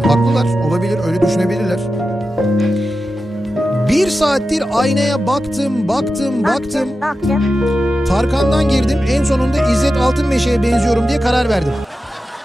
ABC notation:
X:1
M:6/8
L:1/8
Q:3/8=51
K:Db
V:1 name="Felt piano"
b3 f z f | c3 e3 | c3 z3 | z B2 d3 |
e3 f3 |]
V:2 name="Felt piano" clef=bass
B,,3 [A,Fd]3 | A,,3 [A,A]3 | A,,3 [A,Ae]3 | D,,3 A,,3- |
A,,6 |]
V:3 name="Viola"
z6 | z6 | z6 | F3 A G F- |
F3 A B A |]
V:4 name="Ambient pad"
[A,Fd]6 | [A,Ee]6- | [A,Ee]6 | [A,df]6- |
[A,df]6 |]
V:5 name="Double bass" clef=bass
z6 | z6 | z6 | D,,6- |
D,,6 |]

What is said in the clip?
Haklılar. Olabilir. Öyle düşünebilirler. Bir saattir aynaya baktım, baktım, baktım. Baktım baktım. Tarkan'dan girdim. En sonunda İzzet Altınmeşe'ye benziyorum diye karar verdim.